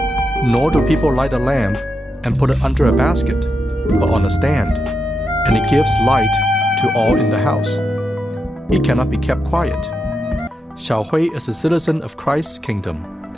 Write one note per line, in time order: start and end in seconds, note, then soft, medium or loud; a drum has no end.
0.00 0.43 G1 medium
0.00 0.69 A#3 soft
0.00 0.74 C4 soft
0.00 0.73 D4 soft
0.00 0.75 D#4 soft
0.00 0.73 F4 soft
0.00 0.56 A#4 soft
0.00 0.75 C5 soft
0.00 0.79 G5 loud
0.35 0.74 G4 soft
0.47 muted upright bass stroke soft
0.71 2.27 G1 medium
0.71 2.31 A#3 soft
0.71 2.32 C#4 soft
0.71 2.33 F4 soft
0.76 2.33 G4 soft
0.76 1.29 D#5 medium
1.32 2.30 C#5 medium
2.30 3.86 C2 medium
2.81 3.88 A#3 medium
2.81 3.90 D4 soft
2.89 3.92 E4 soft
2.89 3.94 G4 medium
3.11 3.94 A#4 medium
3.85 7.03 G#3 soft
3.85 7.08 C4 soft
3.89 4.65 F2 medium
3.89 7.10 D#4 soft
3.89 4.72 F5 medium
3.97 7.13 G4 soft
4.69 5.45 D#2 medium
4.69 5.28 D#5 medium
5.27 5.50 F5 medium
5.48 7.05 G#2 medium
5.48 7.09 D4 soft
5.48 7.10 F4 soft
5.48 7.10 G#4 soft
5.48 7.13 G5 loud
7.05 8.68 G#3 soft
7.05 8.69 B3 soft
7.09 8.39 G#2 medium
7.09 8.70 D#4 soft
7.09 7.65 D#5 medium
7.15 8.73 F#4 soft
7.66 8.67 B4 medium
8.44 muted upright bass stroke soft
8.69 9.74 C#2 medium
8.69 10.32 G#3 soft
8.69 10.32 B3 soft
8.69 10.33 D#4 soft
8.69 10.33 F4 soft
9.55 10.40 D#5 medium
9.78 10.03 G#2 soft
10.04 10.30 A#2 soft
10.32 10.47 D#2 medium
10.38 10.47 F5 medium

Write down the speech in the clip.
Nor do people light a lamp and put it under a basket, but on a stand, and it gives light to all in the house it cannot be kept quiet. Xiao Hui is a citizen of Christ's kingdom,